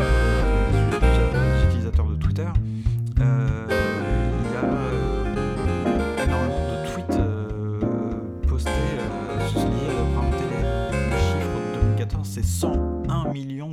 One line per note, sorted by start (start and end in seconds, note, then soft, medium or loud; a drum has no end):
0.00 0.40 A#3 medium
0.00 0.40 D#4 loud
0.00 0.40 G4 medium
0.00 0.40 C5 loud
0.08 0.38 A#1 medium
0.39 0.69 G1 loud
0.39 0.71 G3 medium
0.39 0.70 C4 medium
0.39 0.71 D#4 medium
0.39 0.71 A#4 loud
0.70 0.88 G#1 medium
0.70 0.89 D#3 medium
0.70 0.89 A#3 medium
0.70 0.89 C4 medium
0.70 0.89 G4 medium
0.89 0.96 F3 medium
0.89 0.96 A#3 medium
0.89 0.96 D4 medium
0.89 0.96 G#4 medium
0.89 muted upright bass stroke soft
1.01 1.31 A#1 loud
1.01 1.30 G3 medium
1.01 1.30 C4 medium
1.01 1.30 D#4 medium
1.01 1.30 A#4 loud
1.31 1.62 C2 loud
1.31 1.61 A#3 medium
1.31 1.79 D#4 medium
1.31 1.79 G4 medium
1.31 1.79 C5 medium
1.62 1.92 F2 loud
1.93 2.23 D#2 loud
2.24 2.54 G2 loud
2.55 2.85 A2 medium
2.86 3.16 A#2 medium
3.17 3.47 C3 medium
3.47 3.78 F2 loud
3.69 3.97 A3 medium
3.69 3.97 D#4 medium
3.69 3.97 G4 medium
3.69 3.97 C5 loud
3.79 4.09 G2 medium
3.98 4.30 G#3 medium
3.98 4.29 C4 medium
3.98 4.28 D4 medium
3.98 4.30 F4 medium
4.10 4.40 A#1 medium
4.29 4.41 F3 medium
4.29 4.41 C4 medium
4.29 4.41 D4 medium
4.29 4.41 G#4 medium
4.40 4.71 D2 medium
4.40 4.59 G#3 medium
4.40 4.60 D4 medium
4.40 4.60 F4 medium
4.40 4.60 A#4 medium
4.60 4.72 D#3 medium
4.60 4.71 G#3 medium
4.60 4.72 A#3 medium
4.60 4.71 C4 medium
4.60 4.72 C4 medium
4.60 4.72 D4 medium
4.60 4.72 F4 medium
4.60 4.71 G4 medium
4.71 5.01 C2 medium
4.71 4.89 F3 medium
4.71 4.88 C4 medium
4.71 4.88 D4 medium
4.71 4.91 G#4 medium
4.90 5.19 F3 medium
4.90 5.19 C4 medium
4.90 5.19 D4 medium
4.90 5.19 G4 medium
5.03 5.33 G#1 medium
5.22 5.33 G#3 medium
5.22 5.33 C4 medium
5.22 5.33 D4 medium
5.22 5.33 F4 medium
5.33 5.63 F1 medium
5.33 5.52 F3 medium
5.33 5.53 C4 medium
5.33 5.52 D4 medium
5.33 5.52 G#4 medium
5.54 5.64 D#3 medium
5.54 5.65 G#3 medium
5.54 5.65 C4 medium
5.54 5.64 G4 medium
5.64 5.94 F2 medium
5.64 5.83 F3 medium
5.64 5.83 C4 medium
5.64 5.83 D4 medium
5.64 5.83 G#4 medium
5.84 5.95 F3 medium
5.84 5.95 G#3 medium
5.84 5.95 A#3 medium
5.84 5.95 C4 medium
5.84 5.95 D4 medium
5.84 5.95 F4 medium
5.84 5.95 G#4 medium
5.95 6.25 D2 medium
5.95 6.14 G#3 medium
5.95 6.15 D4 medium
5.95 6.15 F4 medium
5.95 6.14 A#4 medium
6.17 6.21 G#3 medium
6.17 6.21 D4 medium
6.17 6.22 F4 medium
6.17 6.22 C5 medium
6.26 6.56 E2 medium
6.26 6.45 G#3 medium
6.26 6.45 D4 medium
6.26 6.45 F4 medium
6.26 6.45 C5 medium
6.46 7.08 A#3 medium
6.46 7.08 F4 medium
6.46 7.08 G4 medium
6.46 7.08 C#5 loud
6.57 6.87 D#2 medium
6.88 7.18 F2 medium
7.09 7.18 G3 medium
7.09 7.19 A#3 medium
7.09 7.19 C#4 medium
7.09 7.19 D#4 medium
7.09 7.19 F4 medium
7.19 7.49 G2 medium
7.49 7.80 G#2 medium
7.81 8.11 A#2 medium
7.81 8.67 G#3 medium
7.81 8.67 A#3 soft
7.81 8.67 C4 medium
7.81 8.68 D4 soft
7.81 8.68 F4 medium
8.11 8.41 F2 medium
8.43 8.72 D2 medium
8.65 8.92 G#3 medium
8.65 8.92 D4 medium
8.65 8.92 F4 medium
8.65 8.92 C5 medium
8.73 8.91 C2 medium
8.93 9.06 G#3 medium
8.93 9.05 D4 medium
8.93 9.05 F4 medium
8.93 9.05 C5 medium
8.93 muted upright bass stroke soft
9.04 9.34 G1 medium
9.04 9.26 G3 medium
9.04 9.26 A#3 medium
9.04 9.26 F4 medium
9.08 9.26 C#4 medium
9.27 9.36 F3 medium
9.27 9.36 A#3 medium
9.27 9.36 C#4 medium
9.27 9.36 G#4 medium
9.35 9.65 G#1 medium
9.35 9.46 G3 medium
9.35 9.46 C#4 medium
9.35 9.46 F4 medium
9.35 9.46 A#4 medium
9.55 9.66 F3 medium
9.55 9.65 G3 medium
9.55 9.65 A#3 medium
9.55 9.66 A#3 medium
9.55 9.65 C#4 medium
9.55 9.67 C#4 medium
9.55 9.65 D#4 medium
9.55 9.66 F4 medium
9.55 9.67 G4 medium
9.66 9.96 A#1 medium
9.66 9.86 F3 medium
9.66 9.87 A#3 medium
9.66 9.87 C#4 medium
9.66 9.87 G#4 medium
9.87 10.15 F3 medium
9.87 10.16 A#3 medium
9.87 10.15 C#4 medium
9.87 10.15 G4 medium
9.97 10.27 C#2 medium
10.19 10.29 G3 medium
10.19 10.29 A#3 medium
10.19 10.29 C#4 medium
10.19 10.29 F4 medium
10.27 10.58 D#2 medium
10.27 10.47 F3 medium
10.27 10.47 A#3 medium
10.27 10.47 C#4 medium
10.27 10.47 G4 medium
10.48 10.59 G3 medium
10.48 10.59 C#4 medium
10.48 10.59 F4 medium
10.48 10.59 A#4 medium
10.58 10.88 A#1 medium
10.58 10.91 A#3 medium
10.58 10.90 F4 medium
10.58 10.91 G4 medium
10.58 10.91 C#5 loud
10.89 11.19 C#2 medium
10.89 11.08 G#3 medium
10.89 11.08 C#4 medium
10.89 11.08 F4 medium
10.89 11.08 C5 medium
11.10 11.38 G3 medium
11.10 11.38 C#4 medium
11.10 11.38 F4 medium
11.10 11.39 A#4 loud
11.20 11.50 F2 medium
11.40 12.02 F3 medium
11.40 12.02 C4 medium
11.40 12.02 D4 medium
11.40 12.02 G#4 medium
11.51 11.81 A#2 medium
11.81 12.12 G#2 medium
12.12 12.42 G2 medium
12.43 12.73 F2 medium
12.62 13.03 F3 medium
12.62 13.03 G#3 medium
12.62 13.03 C4 medium
12.62 13.03 D4 soft
12.62 13.03 F4 medium
12.74 13.04 D2 medium
13.04 13.23 C2 medium
13.24 13.34 F3 medium
13.24 13.34 G3 medium
13.24 13.34 B3 medium
13.24 13.34 D4 soft
13.24 13.34 F4 medium
13.24 muted upright bass stroke soft